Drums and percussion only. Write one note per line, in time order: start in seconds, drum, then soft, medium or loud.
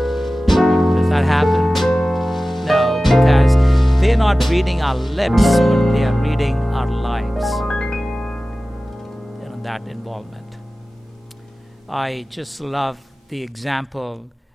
0.48 brush sweep soft
0.48 snare soft
1.75 brush sweep soft
1.75 snare soft
1.75 hi-hat pedal soft
3.04 brush sweep soft
3.04 snare soft
4.40 brush sweep soft
4.40 snare soft
4.40 hi-hat pedal soft
5.37 kick soft
5.37 crash soft